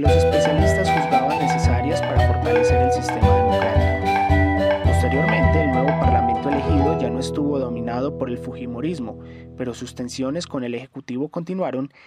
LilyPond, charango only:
\new Staff \with { instrumentName = "Charango" } { \time 6/8 \key e \minor \tempo 4. = 71 <e' g' b' e'' g''>8 <e' b' e'' g''>16 <e' b' g''>16 <e' g' b' e'' g''>8 <e' b' e'' g''>16 <e' b' g''>16 <e' g' b' e'' g''>8 <e' b' e'' g''>16 <e' b' g''>16 | <b' dis'' fis''>8 <b' dis'' fis''>16 <dis'' fis''>16 <b' dis'' fis''>8 <b' dis'' fis''>16 <dis'' fis''>16 <b' dis'' fis''>8 <b' dis'' fis''>16 <dis'' fis''>16 | <g' b' d'' g'' b''>8 <b' d'' g'' b''>16 <b' d'' b''>16 <g' b' d'' g'' b''>8 <b' d'' g'' b''>16 <b' d'' b''>16 <g' b' d'' g'' b''>8 <b' d'' g'' b''>16 <b' d'' b''>16 | <e' g' e'' g'' b''>8 <e' e'' g'' b''>16 <e' e'' b''>16 <e' g' e'' g'' b''>8 <e' e'' g'' b''>16 <e' e'' b''>16 <e' g' e'' g'' b''>8 <e' e'' g'' b''>16 <e' e'' b''>16 |
<e' gis' b' e'' gis''>2.~ | <e' gis' b' e'' gis''>2. | }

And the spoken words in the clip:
los especialistas juzgaban necesarias para fortalecer el sistema democrático. Posteriormente, el nuevo Parlamento elegido ya no estuvo dominado por el Fujimorismo, pero sus tensiones con el Ejecutivo continuaron